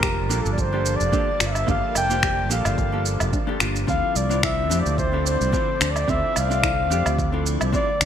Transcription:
Already playing: fretless electric bass F1, analog synth pad F3 G3 A#3 D4 A5, hollow-body jazz guitar A#3 D4 F4 G4 C5, flugelhorn A#4
0.03 synth arpeggio sound G4, finger snap, kick, shaker
0.29 fretless electric bass A#1, hollow-body jazz guitar A#3 D4 F4 G4 A4, shaker
0.42 fretless electric bass G1, flugelhorn A4, shaker
0.53 flugelhorn D5
0.58 flugelhorn C5, kick, shaker
0.72 hollow-body jazz guitar A#3 D4 F4 G4 A4
0.86 shaker
0.97 fretless electric bass F1, flugelhorn D5, shaker
1.12 hollow-body jazz guitar A#3 D4 F4 G4 A4, synth arpeggio sound D4, kick, shaker
1.40 fretless electric bass G1, synth arpeggio sound F4, finger snap, shaker
1.47 flugelhorn F5
1.52 flugelhorn E5, low woodblock, shaker
1.67 fretless electric bass G1, hollow-body jazz guitar A#3 D4 F4 G4 A4, synth arpeggio sound D4, flugelhorn F5, kick, shaker
1.95 fretless electric bass F1, flugelhorn G5, low woodblock, shaker
2.09 hollow-body jazz guitar A#3 D4 F4 G4 C5, shaker
2.23 synth arpeggio sound G4, finger snap, kick, shaker
2.49 fretless electric bass A#1, hollow-body jazz guitar A#3 D4 F4 G4 A4, flugelhorn F5, shaker
2.65 fretless electric bass G1, low woodblock, shaker
2.78 kick, shaker
2.92 hollow-body jazz guitar A#3 D4 F4 G4 A4
3.06 shaker
3.20 fretless electric bass F1, low woodblock, shaker
3.33 synth arpeggio sound D4, kick, shaker
3.47 hollow-body jazz guitar A#3 D4 F4 G4 A4
3.60 fretless electric bass G1, hollow-body jazz guitar A#3 D4 F4 G4 A#4, synth arpeggio sound F4, finger snap, shaker
3.76 shaker
3.87 fretless electric bass D2, analog synth pad D3 A3 C4 D5, hollow-body jazz guitar C4 D4 E4 F4 A4, synth arpeggio sound C4, flugelhorn F5, kick, shaker
4.16 fretless electric bass C2, flugelhorn D5, shaker
4.29 hollow-body jazz guitar C4 D4 E4 F4 D5, shaker
4.43 synth arpeggio sound E4, flugelhorn E5, finger snap, kick, shaker
4.70 fretless electric bass F2, hollow-body jazz guitar C4 D4 E4 F4 G4, shaker
4.81 flugelhorn D5
4.86 fretless electric bass D2, shaker
4.98 flugelhorn C5, kick, shaker
5.12 hollow-body jazz guitar C4 D4 E4 F4 A4
5.26 flugelhorn C5, shaker
5.41 fretless electric bass C2, shaker
5.52 hollow-body jazz guitar C4 D4 E4 F4 A4, synth arpeggio sound C4, kick, shaker
5.81 fretless electric bass D2, synth arpeggio sound D4, finger snap, shaker
5.92 flugelhorn D5
5.96 low woodblock, shaker
6.08 fretless electric bass D2, hollow-body jazz guitar C4 D4 E4 F4 A4, synth arpeggio sound C4, flugelhorn E5, kick, shaker
6.36 fretless electric bass C2, flugelhorn F5, low woodblock, shaker
6.50 hollow-body jazz guitar C4 D4 F4 D5, shaker
6.63 synth arpeggio sound E4, finger snap, kick, shaker
6.90 fretless electric bass F2, hollow-body jazz guitar C4 D4 F4 G4, shaker
7.06 fretless electric bass D2, low woodblock, shaker
7.18 kick, shaker
7.32 hollow-body jazz guitar C4 D4 E4 F4 A4
7.46 shaker
7.61 fretless electric bass C2, low woodblock, shaker
7.72 hollow-body jazz guitar C4 D4 E4 F4 A4, synth arpeggio sound C4, flugelhorn D5, kick, shaker
8.01 fretless electric bass D2, synth arpeggio sound D4, finger snap, shaker

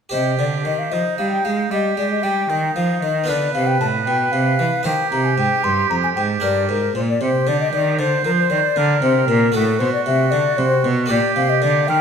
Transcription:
0.09 harpsichord C3 G4 C5, cello C3, oboe G4, flute D#5
0.39 harpsichord D3, cello D3, flute D5
0.65 harpsichord D#3, cello D#3, flute D#5
0.79 flute F5
0.91 harpsichord F3, cello F3, oboe D#4, flute D#5
1.18 cello G3, harpsichord G3, flute F5
1.32 flute G5
1.45 cello G#3, harpsichord G#3, flute F5
1.71 cello G3, harpsichord G3, oboe G4, flute D#5
1.97 cello G#3, harpsichord G#3, flute D5
2.11 flute D#5
2.23 cello G3, harpsichord G3, flute G5
2.49 cello D#3, harpsichord D#3, oboe D#4
2.75 cello F3, harpsichord F3, flute F5
3.02 cello D#3, harpsichord D#3, flute D#5
3.24 harpsichord B3 F4 B4
3.28 cello D3, harpsichord D3, oboe B4, flute D5
3.54 cello C3, harpsichord C3, flute F5
3.67 flute G5
3.81 cello A2, harpsichord A2, flute A5
4.06 cello B2, harpsichord B2, flute G5
4.32 cello C3, harpsichord C3, flute F5
4.59 cello E3, harpsichord E3
4.83 cello D#3, harpsichord D#3 D#4 C5, oboe G4, flute G5
5.11 cello C3, harpsichord C3, flute A#5
5.25 flute G#5
5.38 harpsichord G#2, cello G#2, flute G5
5.64 cello G2, harpsichord G2, flute C6
5.90 cello F2, harpsichord F2, flute A#5
6.03 flute G#5
6.16 cello G#2, harpsichord G#2, flute G5
6.40 cello G2, harpsichord G2 D4 A#4, flute D5
6.68 cello G#2, harpsichord G#2, flute A#4
6.95 cello A#2, harpsichord A#2, flute C5
7.08 flute D5
7.21 cello C3, harpsichord C3, oboe G4, flute C5
7.47 harpsichord D3, cello D3, flute D5
7.60 flute D#5
7.73 cello D#3, harpsichord D#3, flute D5
7.99 harpsichord D3, cello D3, flute C5, oboe C5
8.25 harpsichord F3, cello F3, flute A#4
8.38 flute C5
8.50 harpsichord D#3, cello D#3, flute D5
8.76 harpsichord D3, cello D3, oboe A#4
9.02 harpsichord C3, cello C3, flute C5
9.28 harpsichord A#2, cello A#2, flute A#4
9.52 harpsichord A2 F#4 A4, cello A2, flute A4
9.56 oboe F#4
9.79 cello B2, harpsichord B2, flute C5
9.93 flute D5
10.06 harpsichord C3, cello C3, flute E5
10.31 harpsichord D3, cello D3, flute D5
10.58 cello C3, harpsichord C3, flute C5
10.84 cello B2, harpsichord B2
11.06 cello A#2, harpsichord A#3 G4 D5, flute D5
11.10 harpsichord A#2, oboe G4
11.35 cello C3, harpsichord C3, flute F5
11.50 flute D#5
11.62 harpsichord D3, cello D3, flute D5
11.88 harpsichord D#3, cello D#3, oboe A#4, flute G5

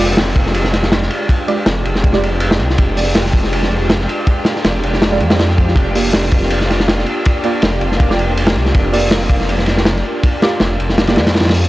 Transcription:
Already playing: detuned saw bass F1, string machine G#3 D4 F4 G4, downlifter
0.00 synth stab G#3 F4 G4 D5
0.17 detuned saw bass F1, snare, ride
0.27 snare
0.36 detuned saw bass F1, kick, ride
0.46 snare
0.54 ride
0.64 snare
0.73 snare, ride
0.83 snare
0.92 snare, ride
1.02 snare
1.11 ride
1.29 kick, ride
1.48 synth stab G#3 F4 G4 D5, ride
1.66 detuned saw bass F1, snare, ride
1.85 detuned saw bass F1, ride
1.95 snare
2.04 kick, ride
2.13 synth stab G#3 F4 G4 D5, snare
2.23 ride
2.40 ride
2.51 snare
2.59 detuned saw bass C2, snare, ride
2.70 snare
2.78 detuned saw bass F1, kick, ride
2.97 synth stab G#3 F4 G4 D5, open hi-hat
3.15 detuned saw bass F1, snare, ride
3.26 snare
3.33 detuned saw bass F1, kick, ride
3.44 snare
3.53 ride
3.63 snare
3.90 snare, ride
4.00 snare
4.09 ride
4.27 kick, ride
4.45 snare, ride
4.56 snare
4.65 detuned saw bass F1, snare, ride
4.83 detuned saw bass F1, ride
4.93 snare
5.02 snare, ride
5.12 synth stab G#3 F4 G4 D5, snare
5.20 detuned saw bass F2, ride
5.30 synth stab G#3 F4 G4 D5, snare, ride
5.39 snare, ride
5.50 snare
5.58 kick, ride
5.68 snare
5.76 detuned saw bass F1, string machine A#3, kick, ride
5.95 synth stab A#3 F4 G4 D5, open hi-hat
6.13 detuned saw bass F1, snare, ride
6.24 snare
6.31 detuned saw bass F1, kick, ride
6.42 snare
6.50 ride
6.61 snare
6.70 snare, ride
6.80 snare
6.88 snare, ride
6.98 snare
7.06 ride
7.25 kick, ride
7.44 synth stab A#3 F4 G4 D5, ride
7.62 detuned saw bass F1, snare, ride
7.81 detuned saw bass F1, ride
7.92 snare
8.00 kick, ride
8.10 synth stab A#3 F4 G4 D5, snare
8.19 ride
8.37 ride
8.47 snare
8.56 detuned saw bass C2, snare, ride
8.66 snare
8.75 detuned saw bass F1, kick, ride
8.93 synth stab A#3 F4 G4 D5, open hi-hat
9.11 detuned saw bass F1, snare, ride
9.21 snare
9.30 detuned saw bass F1, kick, ride
9.41 snare
9.49 ride
9.59 snare
9.66 snare, ride
9.77 snare
9.85 snare, ride
9.96 snare
10.23 kick, ride
10.42 synth stab A#3 F4 G4 D5, snare, ride
10.60 detuned saw bass F1, snare, ride
10.80 detuned saw bass F1, ride
10.89 snare
10.98 snare, ride
11.07 synth stab A#3 F4 G4 D5, snare, ride
11.16 detuned saw bass F2, snare, ride
11.27 snare, ride
11.34 snare, ride
11.40 snare, ride
11.45 snare, ride
11.49 snare, ride
11.54 open hi-hat

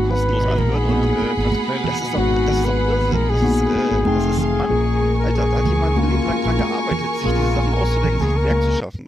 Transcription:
Already playing: fingered electric bass G#1, tine electric piano G#3 B3 D#4 F#4, flugelhorn F#4, violin section G#4 F#5 B5
0.10 flugelhorn B4
0.26 muted conga
0.58 fingered electric bass A#1, flugelhorn A#4, muted conga, high conga, low conga
0.75 flugelhorn G#4
0.88 tine electric piano A#3 B3 D#4 F#4, muted conga, high conga
1.20 muted fingered electric bass stroke, muted conga, high conga
1.37 fingered electric bass G#1
1.52 muted conga, high conga
1.84 low conga
2.15 fingered electric bass G#1, tine electric piano G#3 B3 D#4 F#4, flugelhorn F#4, muted conga
2.48 muted conga, high conga
2.66 flugelhorn B4
2.80 muted conga
3.12 fingered electric bass A#1, flugelhorn A#4, muted conga, high conga, low conga
3.29 flugelhorn G#4
3.42 tine electric piano A#3 B3 D#4 F#4, muted conga, high conga
3.73 muted fingered electric bass stroke, muted conga, high conga
3.91 fingered electric bass G#1
4.05 fingered electric bass F1, tine electric piano G#3 C4 D#4 G5, violin section A3 F5 C6, muted conga, high conga
4.11 tine electric piano A3
4.38 flugelhorn G#4, low conga
4.69 fingered electric bass A#1, tine electric piano A#3 C#4 F4 G#4, violin section A#4 G#5 C#6
5.01 high conga
5.19 flugelhorn A#4
5.36 flugelhorn G#4
5.65 fingered electric bass C#2, high conga, low conga
5.96 tine electric piano A#3 C#4 F4 F#4, flugelhorn F4, muted conga, high conga
6.05 tine electric piano G#4
6.27 muted fingered electric bass stroke, high conga
6.45 fingered electric bass A#1
6.59 muted conga, high conga
6.91 muted conga, low conga
7.23 fingered electric bass A#1, tine electric piano A#3 B3 F4 G#4, flugelhorn F4, muted conga
7.30 tine electric piano C#4
7.56 muted conga, high conga
7.74 flugelhorn A#4
7.87 muted conga
8.04 low conga
8.20 fingered electric bass C#2, flugelhorn G#4, high conga, low conga
8.37 flugelhorn A#4
8.50 tine electric piano A#3 C#4 F4 G#4, muted conga, high conga

